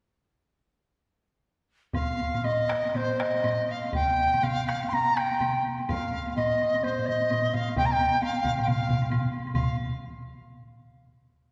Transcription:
1.93 dizi F5, taiko, taiko low-mid, taiko high, high woodblock
2.18 taiko high, high woodblock
2.34 taiko low-mid, taiko high, high woodblock
2.44 dizi D#5, taiko low-mid, taiko high, high woodblock
2.69 taiko rim, high woodblock
2.84 taiko high, high woodblock
2.94 dizi C5, taiko low-mid, taiko high, high woodblock
3.19 dizi D#5, taiko rim, high woodblock
3.34 taiko high, high woodblock
3.44 taiko low-mid, taiko high, high woodblock
3.68 dizi F5, high woodblock
3.83 taiko high, high woodblock
3.93 dizi G5, taiko, taiko mid, taiko high, high woodblock
4.18 taiko high, high woodblock
4.33 taiko mid, taiko high, high woodblock
4.43 dizi F5, taiko mid, taiko high, high woodblock
4.67 taiko rim, high woodblock
4.82 taiko high, high woodblock
4.88 dizi C6
4.92 dizi A#5, taiko mid, taiko high, high woodblock
5.17 dizi G5, taiko rim, high woodblock
5.31 taiko high, high woodblock
5.40 taiko mid, taiko high, high woodblock
5.66 high woodblock
5.79 taiko high, high woodblock
5.89 dizi F5, taiko, taiko low-mid, taiko high, high woodblock
6.13 taiko high, high woodblock
6.27 taiko high, high woodblock
6.36 dizi D#5, taiko low-mid, taiko high, high woodblock
6.61 high woodblock
6.74 taiko high, high woodblock
6.83 dizi C5, taiko low-mid, taiko high, high woodblock
6.99 taiko low-mid
7.06 dizi D#5, taiko low-mid, high woodblock
7.20 taiko high, high woodblock
7.30 taiko low-mid, taiko high, high woodblock
7.53 dizi F5, taiko low-mid, high woodblock
7.68 taiko high, high woodblock
7.76 dizi G5, taiko, taiko low-mid, taiko mid, taiko high, high woodblock
7.85 dizi A#5
7.92 dizi G5
8.00 taiko high, high woodblock
8.14 taiko high, high woodblock
8.21 dizi F5, taiko high, high woodblock
8.44 taiko, taiko low-mid, taiko mid, high woodblock
8.58 taiko low-mid, taiko mid, taiko high, high woodblock
8.62 dizi G5
8.67 dizi F5, taiko low-mid, taiko mid, taiko high, high woodblock
8.89 taiko, taiko low-mid, taiko mid, high woodblock
9.02 taiko high, high woodblock
9.10 taiko low-mid, taiko mid, taiko high, high woodblock
9.33 high woodblock
9.46 taiko high, high woodblock
9.54 dizi F5, taiko, taiko low-mid, taiko mid, taiko high, high woodblock

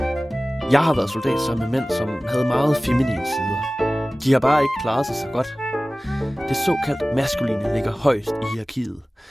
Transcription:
0.00 upright bass D2, upright piano D4 F4 C5, flute G5
0.15 flute F5
0.30 upright bass C2, flute E5
0.61 upright bass E2, upright piano C4 E4 G4, clean electric guitar D5
0.77 clean electric guitar C5
0.94 upright bass G2, clean electric guitar D5
1.09 clean electric guitar C5
1.26 upright bass C2, upright piano C4 E4 A#4, clean electric guitar C5
1.57 upright bass D2, flute F5
1.75 flute F5
1.89 upright bass F2, upright piano D4 F4 A4, flute D5
2.06 flute C5
2.21 upright bass A1, flute D5
2.52 upright bass D2, upright piano D4 F4 A4
2.70 flute D5
2.84 upright bass C2, flute C5
3.01 flute E5
3.16 upright bass E2, upright piano C4 E4 G4, flute G5
3.32 flute A5
3.48 upright bass A1
3.63 clean electric guitar C#5
3.79 upright bass A1, upright piano C#4 E4 A4, clean electric guitar E5
4.11 upright bass D2
4.44 upright piano D4 F4 A4, flute C6
4.75 upright bass F2, flute A5
4.92 upright piano D4 F4 G4, flute G#5
5.08 upright bass A#1, upright piano D4 F4 G4, flute G5
5.24 flute F5
5.40 upright bass A1, flute C#5
5.56 flute A4
5.73 upright piano C#4 E4 A4, flute G#4
5.89 flute G4
6.04 upright bass C#2, flute G4
6.20 upright piano C#4 E4 A4
6.36 upright bass E2, upright piano C#4 E4 G4, flute G5
6.69 upright bass D2
6.84 flute F5
7.00 upright piano D4 F4 A4, flute D5
7.15 flute D5
7.32 upright bass F2
7.48 upright piano D4 F4 A4
7.64 upright bass A1, upright piano D4 F4 G4
7.96 upright bass A1
8.27 upright piano C#4 E4 A4
8.42 flute C#6

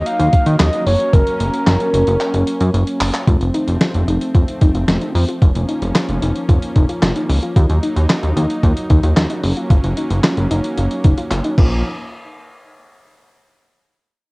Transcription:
Already playing: analog synth pad F#3 A#3 D#4
0.06 soft synth lead F5, closed hi-hat
0.19 analog synth bass D#2, closed hi-hat
0.33 kick, closed hi-hat
0.46 analog synth bass D#3, closed hi-hat
0.60 analog synth bass D#2, soft synth lead D#5, snare, clap, closed hi-hat
0.73 closed hi-hat
0.86 analog synth bass F#1, analog synth pad C#4, soft synth lead C#5, open hi-hat
1.00 closed hi-hat
1.13 analog synth bass F#1, soft synth lead A#4, kick, closed hi-hat
1.27 closed hi-hat
1.40 analog synth bass F#1, closed hi-hat
1.54 closed hi-hat
1.67 analog synth bass F#1, snare, clap, closed hi-hat
1.80 closed hi-hat
1.94 analog synth bass F#1, closed hi-hat
2.07 analog synth bass F#1, closed hi-hat
2.20 clap, closed hi-hat
2.34 analog synth bass F#1, closed hi-hat
2.47 closed hi-hat
2.60 analog synth bass F#2, closed hi-hat
2.74 analog synth bass F#1, closed hi-hat
2.87 closed hi-hat
3.01 analog synth bass F#1, clap, open hi-hat
3.14 clap, closed hi-hat
3.27 analog synth bass F1, analog synth pad F3 A3 C4, synth pluck F4, kick, closed hi-hat
3.41 analog synth bass F1, closed hi-hat
3.54 synth pluck D#4, closed hi-hat
3.68 analog synth bass F1, closed hi-hat
3.81 synth pluck F4, snare, closed hi-hat
3.94 analog synth bass F1, closed hi-hat
4.08 analog synth bass F1, synth pluck D#4, closed hi-hat
4.21 closed hi-hat
4.35 analog synth bass F1, synth pluck F4, kick, closed hi-hat
4.48 closed hi-hat
4.61 analog synth bass F1, synth pluck D#4, kick, closed hi-hat
4.75 analog synth bass F1, synth pluck F4, closed hi-hat
4.88 analog synth bass F1, synth pluck F4, snare, closed hi-hat
5.01 synth pluck D#4, closed hi-hat
5.15 analog synth bass F2, open hi-hat
5.28 synth pluck F4, closed hi-hat
5.42 analog synth bass F1, analog synth pad A#3 C#4, synth pluck F4, kick, closed hi-hat
5.55 analog synth bass F1, closed hi-hat
5.69 synth pluck D#4, closed hi-hat
5.82 analog synth bass F1, closed hi-hat
5.95 synth pluck F4, snare, clap, closed hi-hat
6.09 analog synth bass F1, closed hi-hat
6.22 analog synth bass F1, synth pluck D#4, closed hi-hat
6.36 closed hi-hat
6.49 analog synth bass F1, synth pluck F4, kick, closed hi-hat
6.62 closed hi-hat
6.76 analog synth bass F1, synth pluck D#4, kick, closed hi-hat
6.89 synth pluck F4, closed hi-hat
7.02 analog synth bass F1, synth pluck F4, snare, clap, closed hi-hat
7.16 synth pluck D#4, closed hi-hat
7.29 analog synth bass C#2, open hi-hat
7.43 synth pluck F4, closed hi-hat
7.56 analog synth bass D#2, analog synth pad F#3 D#4, synth pluck F4, kick, closed hi-hat
7.70 analog synth bass D#2, closed hi-hat
7.83 synth pluck D#4, closed hi-hat
7.96 analog synth bass D#2, closed hi-hat
8.10 synth pluck F4, snare, clap, closed hi-hat
8.23 analog synth bass D#2, closed hi-hat
8.36 analog synth bass D#2, synth pluck D#4, closed hi-hat
8.50 closed hi-hat
8.63 analog synth bass D#2, synth pluck F4, kick, closed hi-hat
8.77 closed hi-hat
8.90 analog synth bass D#2, synth pluck D#4, kick, closed hi-hat
9.03 analog synth bass D#2, synth pluck F4, closed hi-hat
9.17 analog synth bass D#2, synth pluck F4, snare, clap, closed hi-hat
9.30 synth pluck D#4, closed hi-hat
9.44 analog synth bass F#1, analog synth pad A#3 C#4, open hi-hat
9.57 synth pluck F4, closed hi-hat
9.70 analog synth bass F#1, synth pluck F4, kick, closed hi-hat
9.84 analog synth bass F#1, closed hi-hat
9.97 synth pluck D#4, closed hi-hat
10.10 analog synth bass F#1, closed hi-hat
10.24 synth pluck F4, snare, clap, closed hi-hat
10.37 analog synth bass F#1, closed hi-hat
10.51 analog synth bass F#1, synth pluck D#4, closed hi-hat
10.64 closed hi-hat
10.77 analog synth bass F#1, synth pluck F4, closed hi-hat
10.91 closed hi-hat
11.04 analog synth bass F#1, synth pluck D#4, kick, closed hi-hat
11.18 synth pluck F4, closed hi-hat
11.31 analog synth bass F#1, synth pluck F4, clap, closed hi-hat
11.44 synth pluck D#4, closed hi-hat
11.58 analog synth bass A#1, analog synth pad F3 A#3 C#4, synth pluck A#3, kick, crash

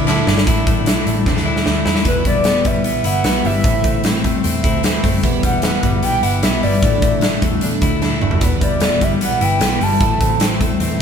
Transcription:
Already playing: picked electric bass D2, clean electric guitar A2 E3 A3 D4, glockenspiel D6
0.07 twelve-string acoustic guitar A2 D3 A3 D4 E4, glockenspiel A5, snare, clap
0.27 picked electric bass G1, twelve-string acoustic guitar A3 D4 E4, snare
0.38 snare
0.47 picked electric bass A1, twelve-string acoustic guitar A2 D3 A3 D4 E4, kick, closed hi-hat
0.67 picked electric bass A1, twelve-string acoustic guitar A3 D4 E4, kick, closed hi-hat
0.86 picked electric bass B1, twelve-string acoustic guitar D3 A3 D4 E4, snare, closed hi-hat
1.06 picked electric bass A1, twelve-string acoustic guitar A3 D4 E4, closed hi-hat
1.26 picked electric bass E2, twelve-string acoustic guitar A2 D3 A3 D4 E4, clean electric guitar C4, kick, snare
1.36 clean electric guitar D4, snare
1.45 picked electric bass D2, twelve-string acoustic guitar A3 D4 E4
1.56 snare
1.66 picked electric bass D2, twelve-string acoustic guitar D3 A3 D4 E4, snare
1.86 picked electric bass E2, twelve-string acoustic guitar A3 D4 E4, snare
1.95 snare
2.05 picked electric bass E1, twelve-string acoustic guitar E2 B2 E3 G3 B3 E4, soft synth lead B4, kick, closed hi-hat
2.25 picked electric bass E1, twelve-string acoustic guitar E3 G3 B3 E4, soft synth lead D5, kick, closed hi-hat
2.44 twelve-string acoustic guitar E2 B2 E3 G3 B3 E4, snare, closed hi-hat
2.65 picked electric bass G1, twelve-string acoustic guitar E3 G3 B3 E4, soft synth lead E5, kick, closed hi-hat
2.84 picked electric bass B1, twelve-string acoustic guitar E3 G3 B3 E4, closed hi-hat
3.04 picked electric bass G1, twelve-string acoustic guitar E3 G3 B3 E4, soft synth lead F#5, closed hi-hat
3.24 picked electric bass B1, twelve-string acoustic guitar E2 B2 E3 G3 B3 E4, snare, closed hi-hat
3.44 picked electric bass G1, twelve-string acoustic guitar E3 G3 B3 E4, soft synth lead E5, open hi-hat
3.64 picked electric bass A1, twelve-string acoustic guitar A2 E3 A3 C4 E4, kick, closed hi-hat
3.84 picked electric bass A1, twelve-string acoustic guitar A3 C4 E4, kick, closed hi-hat
4.03 twelve-string acoustic guitar A2 E3 A3 C4 E4, snare, closed hi-hat
4.24 picked electric bass E2, twelve-string acoustic guitar A3 C4 E4, kick, closed hi-hat
4.43 picked electric bass E2, twelve-string acoustic guitar E3 A3 C4 E4, closed hi-hat
4.63 picked electric bass D2, twelve-string acoustic guitar A3 C4 E4, kick, closed hi-hat
4.83 twelve-string acoustic guitar A2 E3 A3 C4 E4, snare, closed hi-hat
5.03 picked electric bass F#1, twelve-string acoustic guitar A3 C4 E4, kick, open hi-hat
5.23 picked electric bass E1, twelve-string acoustic guitar E2 B2 E3 G3 B3 E4, kick, closed hi-hat
5.43 picked electric bass E1, twelve-string acoustic guitar E3 G3 B3 E4, soft synth lead F#5, kick, closed hi-hat
5.62 twelve-string acoustic guitar E2 B2 E3 G3 B3 E4, snare, closed hi-hat
5.83 picked electric bass G1, twelve-string acoustic guitar E3 G3 B3 E4, kick, closed hi-hat
6.03 picked electric bass B1, twelve-string acoustic guitar E3 G3 B3 E4, soft synth lead G5, closed hi-hat
6.22 picked electric bass G1, twelve-string acoustic guitar E3 G3 B3 E4, soft synth lead F#5, closed hi-hat
6.42 picked electric bass B1, twelve-string acoustic guitar E2 B2 E3 G3 B3 E4, soft synth lead E5, snare, closed hi-hat
6.62 picked electric bass G1, twelve-string acoustic guitar E3 G3 B3 E4, soft synth lead D5, open hi-hat
6.83 picked electric bass A1, twelve-string acoustic guitar A2 D3 A3 D4 E4, kick, closed hi-hat
7.02 picked electric bass A1, twelve-string acoustic guitar A3 D4 E4, kick, closed hi-hat
7.21 twelve-string acoustic guitar A2 D3 A3 D4 E4, snare, closed hi-hat
7.42 picked electric bass E2, twelve-string acoustic guitar A3 D4 E4, kick, closed hi-hat
7.61 picked electric bass E2, twelve-string acoustic guitar D3 A3 D4 E4, closed hi-hat
7.82 picked electric bass D2, twelve-string acoustic guitar A3 D4 E4, kick, closed hi-hat
8.02 twelve-string acoustic guitar A2 D3 A3 D4 E4, snare
8.21 picked electric bass F#1, twelve-string acoustic guitar A3 D4 E4, mid tom
8.31 floor tom
8.41 picked electric bass E1, twelve-string acoustic guitar E2 B2 E3 G3 B3 E4, soft synth lead B4, kick, closed hi-hat
8.61 picked electric bass E1, twelve-string acoustic guitar E3 G3 B3 E4, soft synth lead D5, kick, closed hi-hat
8.80 twelve-string acoustic guitar E2 B2 E3 G3 B3 E4, snare, closed hi-hat
9.00 picked electric bass G1, twelve-string acoustic guitar E3 G3 B3 E4, soft synth lead E5, kick, closed hi-hat
9.21 picked electric bass B1, twelve-string acoustic guitar E3 G3 B3 E4, soft synth lead F#5, closed hi-hat
9.41 picked electric bass G1, twelve-string acoustic guitar E3 G3 B3 E4, soft synth lead G5, closed hi-hat
9.59 picked electric bass B1, twelve-string acoustic guitar E2 B2 E3 G3 B3 E4, snare, closed hi-hat
9.80 picked electric bass G1, twelve-string acoustic guitar E3 G3 B3 E4, soft synth lead A5, open hi-hat
10.00 picked electric bass A1, twelve-string acoustic guitar A2 E3 A3 C4 E4, kick, closed hi-hat
10.20 picked electric bass A1, twelve-string acoustic guitar A3 C4 E4, kick, closed hi-hat
10.40 twelve-string acoustic guitar A2 E3 A3 C4 E4, snare, closed hi-hat
10.60 picked electric bass E2, twelve-string acoustic guitar A3 C4 E4, kick, closed hi-hat
10.80 picked electric bass E2, twelve-string acoustic guitar E3 A3 C4 E4, closed hi-hat

